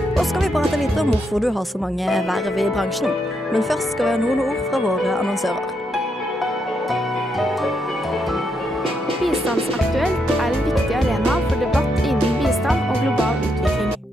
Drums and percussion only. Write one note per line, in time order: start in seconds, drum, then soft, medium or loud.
0.17 kick loud
0.17 closed hi-hat loud
0.40 kick medium
0.40 closed hi-hat medium
0.64 snare loud
0.64 clap loud
0.64 closed hi-hat loud
0.89 kick medium
0.89 closed hi-hat medium
1.13 kick loud
1.13 crash medium
8.85 snare medium
9.09 snare medium
9.33 snare medium
9.45 snare medium
9.57 snare loud
9.69 snare medium
9.81 kick loud
9.81 closed hi-hat loud
10.05 closed hi-hat medium
10.28 snare loud
10.28 clap loud
10.28 closed hi-hat loud
10.53 closed hi-hat medium
10.77 kick loud
10.77 closed hi-hat medium
11.01 kick medium
11.01 closed hi-hat medium
11.25 snare loud
11.25 clap loud
11.25 closed hi-hat loud
11.49 kick loud
11.49 closed hi-hat medium
11.74 kick loud
11.74 closed hi-hat loud
11.98 kick loud
11.98 closed hi-hat medium
12.21 snare loud
12.21 clap loud
12.21 closed hi-hat loud
12.46 kick medium
12.46 closed hi-hat medium
12.70 kick medium
12.70 closed hi-hat medium
12.94 closed hi-hat medium
13.18 snare loud
13.18 clap loud
13.18 closed hi-hat loud
13.43 closed hi-hat medium
13.67 kick loud
13.67 closed hi-hat loud
13.91 snare soft
13.91 closed hi-hat medium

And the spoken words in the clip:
og skal vi prate litt om hvorfor du har så mange verv i bransjen. Men først skal vi ha noen ord fra våre annonsører. Bistandsaktuelt er en viktig arena for debatt innen bistand og global utvikling.